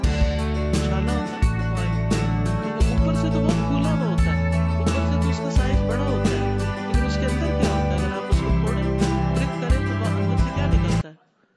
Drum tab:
CC |x---------------|----------------|----------------|----------------|
HH |--x-x-x-x-x-x-x-|x-x-x-x-x-x-x-x-|x-x-x-x-x-x-x-x-|x-x-x-x-x-x-----|
SD |----o--o----o---|----o-------o---|----o-------o---|----o----------o|
BD |oo------o-------|oo------o-------|oo------o-------|oo------o---o-o-|